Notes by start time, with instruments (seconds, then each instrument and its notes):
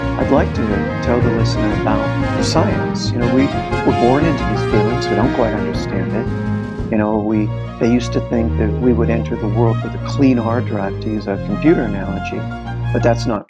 Already playing: french horn section C#4, cello section C#4, violin section C#4 C#5, viola section C#4, trumpet section F4, oboe A#4, flute C#5
0.02 double bass section A#1, snare
0.18 double bass section D#2, french horn section C4, violin section C4 C5, cello section C4, trumpet section D#4, oboe G#4, flute C5, concert bass drum, snare
0.34 double bass section D#2, french horn section A#3, violin section A#3 A#4, cello section A#3, trumpet section C#4, oboe G4, flute A#4
0.53 double bass section D#2, violin section G#3 G#4, cello section G#3, french horn section G#3, trumpet section C4, oboe F4, flute G#4
0.69 double bass section D#2, violin section A#3 A#4, french horn section A#3, cello section A#3, trumpet section D#4, viola section D#4, oboe G4, flute A#4, concert bass drum, snare
0.86 double bass section D#2, violin section C4 C5, cello section C4, french horn section C4, trumpet section D#4, oboe G#4, flute C5
1.04 double bass section D#2, snare
1.20 double bass section A#1, timpani A#2, violin section A#3 A#4, french horn section A#3, cello section A#3, trumpet section C#4, viola section C#4, oboe F4, flute A#4, concert bass drum, snare
1.36 double bass section A#1, french horn section C#4, violin section C#4 C#5, cello section C#4, trumpet section F4, oboe A#4, flute C#5
1.52 double bass section A#1, french horn section D#4, violin section D#4 D#5, cello section D#4, trumpet section G4, oboe C5, flute D#5, snare
1.70 double bass section A#1, violin section F4 F5, french horn section F4, cello section F4, trumpet section A#4, oboe C#5, flute F5, concert bass drum, snare
1.87 double bass section A#1, violin section C#4 C#5, french horn section C#4, cello section C#4, trumpet section F4, oboe A#4, flute C#5
2.05 double bass section A#1, snare
2.20 double bass section G#1, violin section C4 C5, french horn section C4, cello section C4, trumpet section D#4, viola section D#4, oboe G#4, flute C5, concert bass drum, snare
2.36 double bass section G#1, violin section A#3 A#4, french horn section A#3, cello section A#3, trumpet section C#4, oboe G4, flute A#4
2.53 double bass section G#1, french horn section G#3, cello section G#3, violin section G#3 G#4, trumpet section C4, oboe F4, flute G#4
2.69 double bass section G#1, violin section G3 G4, cello section G3, trumpet section A#3, oboe D#4, flute G4, concert bass drum, snare
2.73 french horn section G3
2.88 double bass section G#1
3.04 double bass section G#1, snare
3.20 double bass section F1, violin section C4 C5, french horn section C4, cello section C4, trumpet section F4, viola section F4, oboe G#4, flute C5, concert bass drum, snare, crash
3.37 double bass section F1, cello section D#4, violin section D#4 D#5, french horn section D#4, trumpet section G4, oboe C5, flute D#5
3.54 double bass section F1, cello section F4, violin section F4 F5, trumpet section G#4, oboe C#5, flute F5, snare
3.58 french horn section F4
3.70 double bass section F1, viola section C3, violin section G#4 G#5, cello section G#4, trumpet section C5, oboe F5, flute G#5, concert bass drum, snare
3.75 french horn section G#4
3.86 double bass section F1, violin section F4 F5, cello section F4, french horn section F4, trumpet section G#4, oboe C#5, flute F5
4.04 double bass section F1, snare
4.20 double bass section A#1, violin section C#4 C#5, cello section C#4, viola section C#4, trumpet section F4, oboe A#4, flute C#5, concert bass drum, snare
4.25 french horn section C#4
4.38 double bass section A#1, violin section F4 F5, cello section F4, french horn section F4, trumpet section G#4, oboe C#5, flute F5
4.54 double bass section A#1, violin section G4 G5, cello section G4, french horn section G4, trumpet section A#4, oboe D#5, flute G5
4.70 double bass section A#1, viola section F4, violin section G#4 G#5, cello section G#4, french horn section G#4, trumpet section C5, oboe F5, flute G#5, concert bass drum, snare
4.88 double bass section A#1, violin section F4 F5, cello section F4, french horn section F4, trumpet section G#4, oboe C#5, flute F5
5.06 double bass section A#1, snare
5.21 double bass section A#1, cello section D#4, french horn section D#4, violin section D#4 D#5, viola section G4, trumpet section G4, oboe A#4, flute D#5, concert bass drum, snare
5.40 double bass section A#1
5.56 double bass section A#1, cello section A#3, french horn section A#3, violin section A#3 A#4, trumpet section C#4, oboe G4, flute A#4, snare
5.72 double bass section A#1, cello section C4, violin section C4 C5, french horn section C4, trumpet section D#4, viola section F4, oboe G#4, flute C5, concert bass drum, snare
5.90 double bass section A#1, cello section A#3, violin section A#3 A#4, french horn section A#3, trumpet section C#4, oboe G4, flute A#4
6.07 double bass section A#1, violin section G3 G4, cello section G3, french horn section G3, trumpet section A#3, oboe D#4, flute G4, snare
6.24 double bass section G#1, cello section G#3, violin section G#3 G#4, french horn section G#3, trumpet section C4, viola section C4, oboe D#4, flute G#4, concert bass drum, snare
6.45 double bass section G#1
6.62 double bass section G#1
6.78 double bass section G#1, viola section G#4, concert bass drum, snare
6.96 double bass section G#1, viola section C5
7.13 double bass section G#1
7.29 double bass section A#1, cello section A#2, viola section A#4, violin section F5 C#6
7.34 violin section C#5
7.47 violin section A#4 C#5 A#5, viola section C#5
7.65 violin section C#5 F5 C#6, viola section D#5
7.82 double bass section A#1, cello section A#2, violin section A#4 C#5 A#5, viola section F5
7.99 viola section C#5, violin section C#5 F5 C#6
8.14 violin section A#4 C#5 A#5
8.32 double bass section D#2, cello section D#3, violin section A#4 D#5 G5, viola section C5
8.48 violin section G4 G5 A#5, viola section A#4
8.65 viola section G#4, violin section A#4 D#5 G5
8.82 double bass section D#2, cello section D#3, violin section G4 G5 A#5, viola section A#4
8.99 violin section A#4 D#5 G5, viola section C5
9.18 violin section G4 G5 A#5
9.32 double bass section A#1, cello section A#2, violin section C#4 C#5, viola section A#4
9.37 violin section C#6
9.49 violin section F4 A#4 A#5, viola section C#5
9.66 violin section C#4 C#5 C#6, viola section D#5
9.83 double bass section A#1, cello section A#2, violin section F4 A#4 A#5, viola section F5
9.99 violin section C#4 C#5 C#6, viola section C#5
10.18 violin section F4 A#4 A#5
10.33 double bass section G#1, cello section G#2, viola section C5, violin section C5 D#5 D#6
10.50 violin section G#4 C5 C6, viola section A#4
10.67 viola section G#4, violin section C5 D#5 D#6
10.83 double bass section G#1, cello section G#2, viola section G4, violin section G#4 C5 C6
11.01 violin section C5 D#5 D#6
11.18 violin section G#4 C5 C6
11.33 double bass section F1, cello section F2, violin section F4 F5 G#5, viola section C5
11.51 violin section G#4 G#5 C6, viola section D#5
11.67 violin section F4 F5 G#5, viola section F5
11.83 violin section G#4 G#5 C6, viola section G#5
11.99 violin section F4 F5 G#5, viola section F5
12.16 violin section G#4 G#5 C6
12.32 double bass section A#1, cello section A#2, violin section C#4 F5 A#5, viola section C#5
12.50 violin section F4 C#5 C#6, viola section F5
12.66 violin section C#4 F5 A#5, viola section G5
12.84 violin section F4 C#5 C#6, viola section G#5
13.00 violin section C#4 F5 A#5, viola section F5
13.18 violin section F4 C#5 C#6